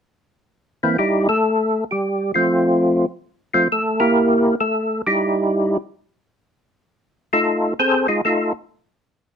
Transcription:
0.83 E3 A#3 C4 E4
0.98 G3 D#4 E4 G4
1.29 A3 A4
1.91 G3 G4
2.34 F3 A3 C4 F4
3.54 F3 A3 C4 F4
3.72 A3 A4
4.00 A#3 E4 G4 A#4
4.60 A3 A4
5.07 G3 D#4 E4 G4
7.33 A3 D#4 F4 A4
7.79 C4 G#4 A4 C5
8.08 G#3 D#4 F4 G#4
8.25 A3 D#4 F4 A4

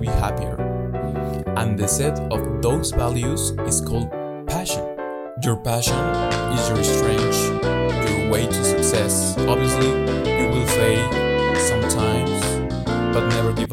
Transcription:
Already playing: D3
0.06 F#4 A4 C5 E5
0.15 B1
0.28 F#4 A4 C5 D5
0.58 B1 B2 F#4 G4 B4 D5
0.93 F#4 G4 B4 E5
1.02 D2
1.14 F#4 G4 B4 E5
1.45 F#2 F#4 G4 B4 D5
1.81 F#4 G4 B4 D5
1.91 D2
2.02 F#4 G4 B4 E5
2.34 C#2 C#3 E4 G4 A4 C#5
2.69 E4 G4 A4 C#5
2.79 E1
2.92 E4 G4 A4 E5
3.22 G1 E4 G4 A4 C#5
3.58 E4 G4 A4 C#5
3.67 D#2 G4 E5
3.95 B4 G5
4.11 D3 D4 F#4 A4 D5
4.47 D4 F#4 A4 E5
4.69 D4 F#4 A4 D5
4.97 D4 F#4 A4 C5
5.26 E5
5.43 A4 F#5
5.70 F#4 D5
5.86 A#1 A#2 A3 D4 F4 A4 A#4 C5, tambourine
6.14 tambourine
6.22 D4 A4 A#4 C5
6.30 A1, clap, tambourine
6.57 D4 A4 A#4 D5, tambourine
6.74 D2 D3 C4 E4 G4, tambourine
6.87 D4 E4 G4 C5
7.02 C2, tambourine
7.17 A1 D4 E4 G4 B4, clap, tambourine
7.46 tambourine
7.61 B1 B2 D4 E4 G4 B4, tambourine
7.89 D4 E4 A4, tambourine
7.97 D4 E4 G4 A4
8.06 D2, clap, tambourine
8.32 D4 E4 G4 B4, tambourine
8.50 F#2 D4 E4 G4, tambourine
8.63 D4 E4 G4 D5
8.77 E2, tambourine
8.93 F#2 D4 E4 G4 B4, clap, tambourine
9.22 tambourine
9.36 C2 C3 B3 C4 D4 E4 G4 B4, tambourine
9.64 tambourine
9.71 C4 D4 E4 C5
9.81 D2, clap, tambourine
10.07 C4 D4 E4 B4, tambourine
10.25 B1 D4 E4 A4, tambourine
10.38 C4 D4 E4 B4
10.52 D2, tambourine
10.67 G1 C4 D4 E4 A4 B4, clap, tambourine
10.95 tambourine
11.11 D2 D3 C4 D4 E4 F#4 B4, tambourine
11.39 tambourine
11.47 C4 D4 E4 F#4
11.55 E2, clap, tambourine
11.82 C4 D4 E4 A4, tambourine
11.99 F2 C4 D#4 A4, tambourine
12.12 C4 D#4 F4 A4
12.26 G2, tambourine
12.42 C2 C4 D#4 F4 C5, clap, tambourine
12.70 B1, tambourine
12.85 A#1 A#2 A3 A#3 C4 D4 F4 A4, tambourine
13.13 tambourine
13.20 A#3 C4 D4 C5
13.30 A1, clap, tambourine
13.56 A#3 C4 D4 A4, tambourine

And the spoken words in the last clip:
be happier. And the set of those values is called passion. Your passion is your strength, your way to success. Obviously, you will fail sometimes, but never give